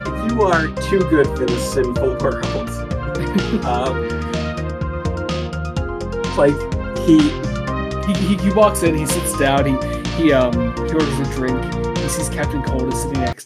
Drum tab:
HH |x-xxx-xxx-xxx-xx|x-xxx-oxx-xxx-ox|x-xxx-xxx-xxx-xx|x-xxx-oxx-xxx-ox|
CP |----------------|----------------|----------------|------------x---|
SD |----o-------o---|----o-------o---|----o-------o---|----o-------o---|
T1 |----------------|----------------|----------------|----------------|
T2 |----------------|----------------|----------------|----------------|
FT |----------------|----------------|----------------|----------------|
BD |----------o-----|o-------o-------|--------o-o-----|o-------o-------|

HH |x-xxx-oxx-xxx-ox|x-xxx-oxx-xxx-ox|x-xxx-xxx-xxx-xx|
CP |------------x---|------------x---|----------------|
SD |----o-------o---|----o-------o---|----o-----------|
T1 |----------------|----------------|------------o---|
T2 |----------------|----------------|--------------o-|
FT |----------------|----------------|---------------o|
BD |----------o-----|o-------o-------|--------o-o-----|